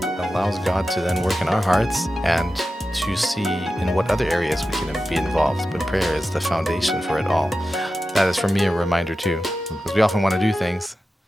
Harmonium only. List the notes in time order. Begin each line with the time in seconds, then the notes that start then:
Already playing: F#3
0.02 D#3 C#4 F#4
1.73 G#3 A#3
3.45 D#4 F#4 B4
5.16 F#3 B3
6.88 D#3 C#4 F#4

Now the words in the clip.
allows God to then work in our hearts oh. and to see in what other areas we can be involved. But mm -hmm. prayer is the foundation for it all. That is for me a reminder too, because mm -hmm. we often want to do things,